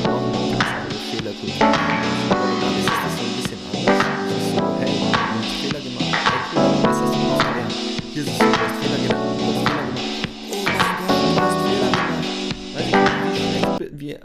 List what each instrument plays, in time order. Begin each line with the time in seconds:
Already playing: fingered electric bass B1
0.05 reed electric piano A3 C#4 D4 F#4, kick
0.33 fingered electric bass B1, open hi-hat
0.49 fingered electric bass B1
0.61 kick, clap
0.77 fingered electric bass F#1
0.90 kick, open hi-hat
1.19 kick
1.47 fingered electric bass F#1, open hi-hat
1.61 reed electric piano A3 C#4 D4 A4, finger snap, muted fingered electric bass stroke
1.74 fingered electric bass E2, kick, clap
1.90 fingered electric bass B1, finger snap
2.03 open hi-hat
2.31 reed electric piano G3 B3 D4 F#4, kick, crash
2.60 fingered electric bass E1, open hi-hat
2.75 fingered electric bass E1
2.88 kick, clap
3.03 fingered electric bass E2
3.17 open hi-hat
3.45 kick
3.73 fingered electric bass B1, open hi-hat
3.87 reed electric piano G3 B3 D4 G4, finger snap, muted fingered electric bass stroke
4.01 fingered electric bass D2, kick, clap
4.29 fingered electric bass A1, open hi-hat
4.57 reed electric piano G3 B3 C#4 E4, kick
4.87 fingered electric bass A1, open hi-hat
5.01 fingered electric bass A1
5.15 kick, clap
5.30 fingered electric bass A2
5.43 open hi-hat
5.71 kick
6.00 fingered electric bass E2, open hi-hat
6.14 finger snap, muted fingered electric bass stroke, clap
6.27 fingered electric bass G1, kick, clap
6.56 fingered electric bass D2, reed electric piano G3 B3 C#4 E4, open hi-hat
6.84 reed electric piano A3 B3 E4 F#4, kick
7.13 fingered electric bass D2, open hi-hat
7.28 fingered electric bass D2
7.41 kick, clap
7.56 fingered electric bass A1
7.70 open hi-hat
7.98 kick
8.26 fingered electric bass A1, open hi-hat
8.40 reed electric piano A3 B3 E4 A4, finger snap, muted fingered electric bass stroke
8.54 fingered electric bass B1, kick, clap
8.82 fingered electric bass B1, open hi-hat
9.10 reed electric piano A3 C#4 D4 F#4, kick
9.39 fingered electric bass B1, open hi-hat
9.54 fingered electric bass B1
9.67 kick, clap
9.83 fingered electric bass F#1
9.96 open hi-hat
10.24 kick
10.53 open hi-hat
10.67 fingered electric bass F#1, finger snap, clap
10.81 kick, clap
11.09 fingered electric bass F#1, reed electric piano A3 C#4 D4 F#4, open hi-hat
11.24 fingered electric bass E2
11.36 reed electric piano G3 B3 D4 F#4, kick
11.66 fingered electric bass E1, open hi-hat
11.81 fingered electric bass E1
11.94 kick, clap
12.09 fingered electric bass E2
12.22 open hi-hat
12.51 kick
12.78 fingered electric bass B1, open hi-hat
12.93 reed electric piano G3 B3 D4 G4, finger snap, muted fingered electric bass stroke
13.07 fingered electric bass D2, kick, clap
13.35 fingered electric bass A1, open hi-hat
13.63 reed electric piano G3 B3 C#4 E4, kick